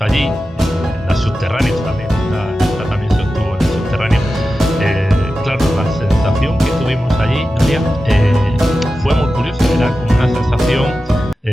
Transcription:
0.09 E2 B2 E3 G#3 C#4 E4 G#4, kick, floor tom
0.33 E3 G#3 C#4 E4
0.58 E2 B2 E3 G#3 C#4 E4 E5, kick, snare, clap
0.84 E3 G#3 C#4 E4 G#5, floor tom
1.09 B1 E3 G#3 C#4 E4 E5, kick, floor tom
1.35 E3 G#3 C#4 E4 C#5
1.59 E2 B2 E3 G#3 C#4 E4 G#4, kick, snare, clap
1.84 E3 G#3 C#4 E4 C#5, floor tom
2.09 F#2 C#3 F#3 A3 C#4 F#4 A4, kick, floor tom
2.33 F#3 A3 C#4 F#4
2.59 F#2 C#3 F#3 A3 C#4 F#4 F#5, kick, snare, clap
2.84 F#3 A3 C#4 F#4 A5, floor tom
3.10 C#2 F#3 A3 C#4 F#4 F#5, kick, floor tom
3.35 E2 F#3 A3 C#4 F#4 C#5
3.60 D#2 F#2 C#3 F#3 A3 C#4 F#4 A4, kick, snare, clap
3.85 C#2 F#3 A3 C#4 F#4 C#5, floor tom
4.10 C#2 C#3 E3 G#3 C#4 E4 G#4, kick, floor tom, crash
4.35 C#4 E4 C#5, clap, floor tom
4.39 G#3
4.48 floor tom
4.60 C#3 E3 G#3 C#4 E4 E5, kick, snare, clap, tambourine
4.85 C#4 E4 G#5
4.90 G#3
5.11 G#1 E3 G#3 C#4 E4 E5, kick, floor tom
5.35 G#3 C#4 E4 C#5
5.60 C#3 E3 G#3 C#4 E4 G#4, kick, snare, clap, tambourine
5.85 G#3 C#4 E4 C#5, floor tom
6.10 C#2 C#3 E3 A3 C#4 E4 A4, kick, floor tom
6.35 A3 C#4 E4 C#5, clap, floor tom
6.48 floor tom
6.60 C#3 E3 A3 C#4 E4 E5, kick, snare, clap, tambourine
6.85 A3 C#4 E4 A5
7.09 E2 E3 A3 C#4 E4 E5, kick, floor tom
7.34 A3 C#4 E4 C#5
7.59 C#3 E3 A3 C#4 E4 A4, kick, snare, clap, tambourine
7.84 C#4 E4 C#5, floor tom
7.88 A3
8.09 E2 B2 E3 G#3 B3 G#4, kick, floor tom
8.33 E3 G#3 B3 G#4 B4, clap, floor tom
8.49 floor tom
8.58 E2 B2 E3 G#3 B3 G#4 E5, kick, snare, clap, tambourine
8.83 E3 G#3 B3 G#4 G#5
9.09 B1 E3 G#3 B3 G#4 E5, kick, floor tom
9.34 E3 G#3 B3 G#4 B4
9.59 E2 B2 E3 G#3 B3 G#4, kick, snare, clap, tambourine
9.84 E3 G#3 B3 G#4 B4, floor tom
10.08 B1 B2 D#3 F#3 B3 D#4 F#4, kick, floor tom
10.33 B3 D#4 F#4 B4, clap, floor tom
10.48 floor tom
10.57 B2 F#3 B3 D#4 F#4 D#5, kick, snare, clap, tambourine
10.82 B3 D#4 F#4 F#5
11.08 F#2 F#3 B3 D#4 F#4 D#5, kick, floor tom

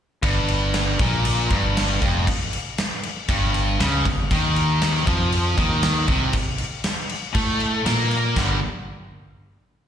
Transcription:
0.23 G1 G2, kick, crash
0.48 crash
0.74 snare, crash
0.99 A#1 A#2, kick, crash
1.25 crash
1.50 G1 G2, kick, crash
1.77 snare, crash
2.02 F1 F2, kick, crash
2.27 kick, crash
2.53 crash
2.78 snare, crash
3.03 crash
3.28 G1 G2, kick, crash
3.54 crash
3.79 C#2 C#3, snare, crash
4.05 G1 G2, kick, crash
4.31 D#2 D#3, kick, crash
4.56 crash
4.81 snare, crash
4.95 snare
5.07 F2 F3, kick, crash
5.32 crash
5.58 D#2 D#3, kick, crash
5.83 snare, crash
6.08 C2 C3, kick, crash
6.33 kick, crash
6.58 crash
6.84 snare, crash
7.09 crash
7.34 A2 A3, kick, crash
7.60 crash
7.86 A#2 A#3, snare, crash
8.11 crash
8.36 G1 G2 D3 G3, kick, snare, crash

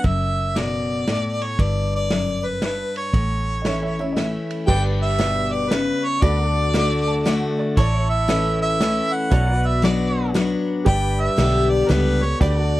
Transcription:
0.04 F#1 F#2 E5, kick, ride
0.56 B2 D5, snare, ride
1.07 A2, snare, ride
1.42 C#5, ride
1.59 G1 G2 D5, kick, ride
1.96 D5
2.10 F#2, snare, ride
2.45 B4
2.62 G2 B4, snare, ride
2.96 C#5, ride
3.14 A1 A2, kick, ride
3.62 E3 A3 C#5 D#5, snare, ride
3.66 C#4 E4 E5
3.82 C#5 E5
3.99 C#4 E4 C#5 E5
4.13 E3 D#5, snare, ride
4.17 A3 C#4 E4 E5
4.51 ride
4.67 G1 G2 G4 B4 D5 G5, kick, crash
5.02 E5
5.19 B2, snare, closed hi-hat
5.53 D5
5.70 C#3 B4, snare, closed hi-hat
6.04 C#5
6.22 D2 D3 F#4 A4 B4 D5, kick, closed hi-hat
6.49 A4
6.74 D3 A3 D4 F#4, snare, closed hi-hat
7.08 A5
7.26 D3 A3 D4 F#4 F#5, snare, closed hi-hat
7.59 D5
7.77 A1 A2 E4 A4 C#5 D5, kick, closed hi-hat
7.99 C#5
8.10 E5
8.28 E3 A3 C#4 E4, snare, closed hi-hat
8.62 E5
8.80 E3 A3 C#4 E4, snare, closed hi-hat
9.13 F#5
9.30 B1 B2 E4 F#4 A4 B4 C#5 D5, kick, closed hi-hat
9.53 F#4 D5
9.57 B4
9.66 E5
9.82 F#3 B3 D4 F#4 D5, snare, closed hi-hat
10.34 F#3 B3 D4 F#4, snare, closed hi-hat
10.85 G1 G2 G4 B4 D5 G5, kick, closed hi-hat
11.20 E5
11.36 B1 D3 G3 B3 G4, snare, closed hi-hat
11.70 D5
11.86 C#2 D3 G3 A#4 B4, snare, closed hi-hat
11.90 B3 G4
12.22 B3 G4 C#5
12.40 D2 D3 F#4 G4 A4 B4 D5, kick, closed hi-hat
12.61 F#4
12.66 A4

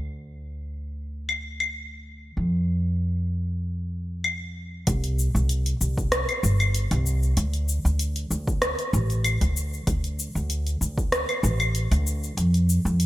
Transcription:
Already playing: D2
1.29 claves
1.60 claves
2.37 F2
4.24 claves
4.87 C2, kick, closed hi-hat, shaker
5.04 closed hi-hat, shaker
5.19 shaker
5.35 C2, shaker
5.49 closed hi-hat, shaker
5.66 closed hi-hat, shaker
5.81 C2, shaker
5.98 kick, shaker
6.12 cross-stick, closed hi-hat, shaker
6.29 closed hi-hat, claves, shaker
6.43 G1, shaker
6.60 closed hi-hat, claves, shaker
6.75 closed hi-hat, shaker
6.91 C2, closed hi-hat, shaker
7.06 shaker
7.23 shaker
7.37 D2, closed hi-hat, shaker
7.54 closed hi-hat, shaker
7.69 shaker
7.85 D2, shaker
7.99 closed hi-hat, shaker
8.16 closed hi-hat, shaker
8.31 D2, shaker
8.48 kick, shaker
8.62 cross-stick, closed hi-hat, shaker
8.79 closed hi-hat, shaker
8.93 A1, shaker
9.10 closed hi-hat, shaker
9.24 closed hi-hat, claves, shaker
9.41 D2, kick, closed hi-hat, shaker
9.57 shaker
9.73 shaker
9.87 D2, kick, closed hi-hat, shaker
10.04 closed hi-hat, shaker
10.19 shaker
10.35 D2, shaker
10.50 closed hi-hat, shaker
10.67 closed hi-hat, shaker
10.81 D2, shaker
10.98 kick, shaker
11.12 cross-stick, closed hi-hat, shaker
11.29 closed hi-hat, claves, shaker
11.43 A1, shaker
11.60 closed hi-hat, claves, shaker
11.75 closed hi-hat, shaker
11.91 D2, closed hi-hat, shaker
12.07 shaker
12.23 shaker
12.37 F2, closed hi-hat, shaker
12.54 closed hi-hat, shaker
12.69 shaker
12.85 F2, shaker
13.00 closed hi-hat, shaker

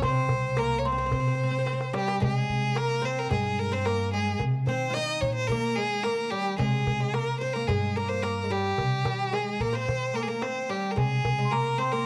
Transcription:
0.02 C3 C4 C5 C6, darbuka dum
0.15 darbuka ka
0.29 C2, darbuka dum
0.43 darbuka ka
0.57 A#3 A#4 A#5, darbuka tek
0.78 C#5
0.85 C4 C5 C6
0.92 C4
0.98 C4, darbuka ka
1.06 C4
1.12 C3 C4, darbuka dum
1.20 C4
1.27 C4
1.35 C4, darbuka ka
1.43 C4
1.51 C4
1.59 C4
1.66 C4, darbuka tek
1.73 C4
1.81 darbuka ka
1.93 G3 G4, darbuka tek
2.08 darbuka ka
2.20 C3 G#3 G#4, darbuka dum
2.36 darbuka ka
2.49 C3
2.75 A#3 A#4, darbuka tek
3.02 C4 C5
3.18 A#4, darbuka ka
3.31 G2 G#3 G#4, darbuka dum
3.59 A#4
3.72 C4 C5
3.85 A#3 A#4, darbuka tek
3.99 darbuka ka
4.13 G#3 G#4
4.40 C3, darbuka dum
4.54 darbuka ka
4.67 D#3 C4 C5, darbuka dum
4.90 F4 D#5
4.94 D#4, darbuka tek
5.21 A#2 C#5
5.34 C5, darbuka ka
5.47 D#3 A#4, darbuka dum
5.52 A#3
5.75 G#3 G#4
6.03 A#3 A#4, darbuka tek
6.18 darbuka ka
6.30 G3 G4
6.45 darbuka ka
6.58 C3 G#3 G#4, darbuka dum
6.73 darbuka ka
6.87 C3, darbuka dum
7.00 G#3
7.13 A#3 A#4, darbuka tek
7.40 C4 C5
7.53 A#3 A#4, darbuka ka
7.67 G2 G#3 G#4, darbuka dum
7.95 A#3 A#4
8.09 C5
8.22 A#3 A#4, darbuka tek
8.37 darbuka ka
8.44 G#3
8.50 G3 G4
8.64 darbuka ka
8.78 C3, darbuka dum
8.92 darbuka ka
9.05 D#3 G3, darbuka dum
9.20 darbuka ka
9.32 G#3 G#4, darbuka tek
9.60 A#2 A#3 A#4
9.73 C4 C5, darbuka ka
9.88 D#3, darbuka dum
10.14 A#3 A#4
10.23 G#4
10.27 A#3 A#4
10.41 C4 C5, darbuka tek
10.56 darbuka ka
10.69 G3 G4, darbuka ka
10.91 A#4
10.96 C3 G#3 G#4 G#5, darbuka dum
11.11 darbuka ka
11.25 C3, darbuka dum
11.38 G#3
11.45 C6
11.51 A#3 A#4 A#5, darbuka tek
11.78 C4 C5 C6
11.92 A#3 A#4, darbuka ka

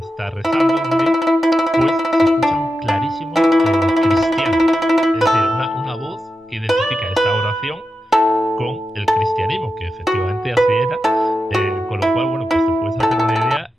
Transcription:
Already playing: E4 A4
0.44 E4
0.52 E4
0.60 E4
0.69 E4
0.77 E4
0.84 E4
0.91 E4
0.99 E4
1.06 E4
1.14 E4
1.22 E4
1.27 E4
1.43 E4
1.52 E4
1.59 E4
1.66 E4
1.74 E4
1.81 E4
1.88 E4
1.99 E4
2.05 E4
2.13 E4
2.20 E4
2.27 E4
2.43 D4
2.88 D4
3.36 E3 E4
3.44 E4
3.52 E4
3.60 E4
3.66 E4
3.73 E4
3.82 E4
3.89 E4
3.96 E4
4.03 E4
4.10 E4
4.17 E4
4.22 E4
4.32 E4
4.38 E4
4.46 E4
4.53 E4
4.60 E4
4.68 E4
4.73 E4
4.82 E4
4.89 E4
4.98 E4
5.03 E4
5.21 B4
5.25 A2 A4
6.69 D5
7.16 B4
8.12 A2 A4
9.08 A4
10.07 F#4
10.57 B4
11.04 A2 A4
11.54 F#4
12.02 E4
12.51 E4
13.00 A2 A4
13.11 A4
13.19 A4
13.29 A4
13.36 A4
13.41 A4
13.51 A4

